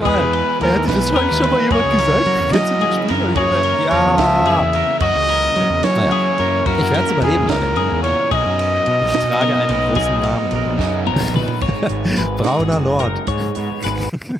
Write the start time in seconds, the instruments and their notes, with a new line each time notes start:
Already playing: clean electric guitar E3
0.04 clean electric guitar E2 G#4, picked electric bass E2, overdriven electric guitar E3 G#3 B3 E4, trumpet B4, kick, ride
0.20 picked electric bass E2
0.33 clean electric guitar G#4 B4, ride
0.61 picked electric bass D#2, clean electric guitar E3 G#4, trumpet A#4, ride
0.75 picked electric bass D#2
0.88 picked electric bass B1, overdriven electric guitar E3 G#3 B3 E4, trumpet B4, kick, snare, ride
1.16 picked electric bass E2, overdriven electric guitar E3 G#3 B3 E4, clean electric guitar A#4, ride
1.31 picked electric bass D#2
1.43 clean electric guitar E2 B4, overdriven electric guitar G#3 B3 E4, ride
1.71 picked electric bass F#2, clean electric guitar F#2 G#4 A#4, overdriven electric guitar F#2 C#3 E3 A#3 E4, trumpet C#5, kick, ride
1.84 picked electric bass C#2
1.99 clean electric guitar E4 A#4, ride
2.26 clean electric guitar F#3 A#4, picked electric bass F#3, ride
2.40 picked electric bass E2
2.52 overdriven electric guitar F#2 C#3 E3 A#3 E4, picked electric bass F#3, clean electric guitar C#4, trumpet D#5, snare, ride
2.80 overdriven electric guitar C#3 E3 A#3 E4, clean electric guitar C#3 C#4 G#4, ride
2.96 clean electric guitar E4
3.08 picked electric bass F#2, overdriven electric guitar E3 A#3 E4, clean electric guitar A#4, ride
3.35 overdriven electric guitar F#2 C#3 E3 A#3 E4, picked electric bass F#2, clean electric guitar F#2 G#4 A#4, trumpet C#5, kick, ride
3.51 picked electric bass F#2
3.63 clean electric guitar E4 A#4, ride
3.89 picked electric bass E2, clean electric guitar F#3 A#4, trumpet C#5, ride
4.06 picked electric bass E2
4.17 picked electric bass C#2, overdriven electric guitar F#2 C#3 E3 A#3 E4, clean electric guitar C#4, trumpet E5, kick, snare, ride
4.46 picked electric bass F#2, overdriven electric guitar C#3 E3 A#3 E4, clean electric guitar C#3 E4 G#4, ride
4.60 picked electric bass E2
4.73 overdriven electric guitar E3 A#3 E4, clean electric guitar A#4, ride
5.00 picked electric bass F#2, overdriven electric guitar F#2 C#3 E3 A#3 E4, clean electric guitar F#2 F#4 A#4, trumpet D#5, kick, crash
5.15 picked electric bass C#2
5.28 clean electric guitar E4 A#4, ride
5.56 picked electric bass F#3, clean electric guitar F#3 A#4, ride
5.69 picked electric bass E2
5.83 overdriven electric guitar F#2 C#3 E3 A#3 E4, picked electric bass F#3, clean electric guitar C#4, trumpet C#5, snare, ride
6.11 overdriven electric guitar C#3 E3 A#3 E4, clean electric guitar C#3 E4 G#4, ride
6.38 picked electric bass F#2, overdriven electric guitar E3 A#3 E4, clean electric guitar A#4, ride
6.66 picked electric bass F#2, overdriven electric guitar F#2 C#3 E3 A#3 E4, clean electric guitar F#2 E4 F#4, trumpet A#4, kick, ride
6.81 picked electric bass F#2
6.94 clean electric guitar C#4 A#4, ride
7.09 clean electric guitar E4
7.21 picked electric bass E2, clean electric guitar F#3 E4, trumpet G#4, ride
7.35 picked electric bass E2
7.47 picked electric bass C#2, overdriven electric guitar F#2 C#3 E3 A#3 E4, clean electric guitar F#2, trumpet A#4, kick, snare, ride
7.76 picked electric bass F#2, clean electric guitar G#2 G#4, overdriven electric guitar C#3 E3 A#3 E4, ride
7.91 picked electric bass E2
8.03 clean electric guitar A#2 A#4, overdriven electric guitar E3 A#3 E4, trumpet C#5, ride
8.31 picked electric bass B1, overdriven electric guitar B2 F#3 B3 D#4, clean electric guitar B2 G#4 A#4, trumpet D#5, kick, ride
8.45 picked electric bass F#2
8.59 clean electric guitar C#4, ride
8.77 clean electric guitar D#4
8.86 picked electric bass B2, ride
8.90 clean electric guitar F#3 A#4
9.01 picked electric bass A#1
9.14 picked electric bass B2, overdriven electric guitar B2 F#3 B3 D#4, snare, ride
9.20 clean electric guitar C#4
9.41 overdriven electric guitar B2 F#3 B3 D#4, clean electric guitar A#4, ride
9.46 clean electric guitar F#2 D#4
9.69 picked electric bass B1, overdriven electric guitar F#3 B3 D#4, clean electric guitar B4, ride
9.73 clean electric guitar A#4
9.95 picked electric bass B1, overdriven electric guitar B2 F#3 B3 D#4, clean electric guitar G#4, kick, ride
10.00 clean electric guitar B2 A#4
10.11 picked electric bass B1
10.23 ride
10.29 clean electric guitar D#4
10.51 picked electric bass A#1, ride
10.55 clean electric guitar F#3 A#4
10.66 picked electric bass A#1
10.78 picked electric bass F#2, overdriven electric guitar B2 F#3 B3 D#4, clean electric guitar C#3, kick, snare
11.06 picked electric bass B1, overdriven electric guitar B2 F#3 B3 D#4, clean electric guitar B2 A#4, high tom
11.20 picked electric bass A#1, mid tom
11.34 clean electric guitar A#2 B4, overdriven electric guitar F#3 B3 D#4, mid tom
11.48 floor tom
11.61 picked electric bass G#1, clean electric guitar G#2 C#5, kick, crash
11.89 picked electric bass G#1, clean electric guitar B3, closed hi-hat
12.16 picked electric bass G#1, clean electric guitar G#3 B4, closed hi-hat
12.44 clean electric guitar F#4 G#4, snare, closed hi-hat
12.59 picked electric bass G#1
12.72 picked electric bass F#1, clean electric guitar D#3, closed hi-hat
12.99 clean electric guitar D#4 A#4, closed hi-hat
13.27 picked electric bass G#2, clean electric guitar G#2 C#5, kick, closed hi-hat
13.55 picked electric bass G#2, clean electric guitar B3, closed hi-hat
13.82 picked electric bass G#1, clean electric guitar G#3 B4, closed hi-hat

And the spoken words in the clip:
Mal. Hey, hat dir das schon eigentlich schon mal jemand gesagt? Kennst du den Spiel? Und ich immer, ja. Na, naja. Ich werde es überleben, Leute. Ich trage einen großen Namen. Brauner Lord.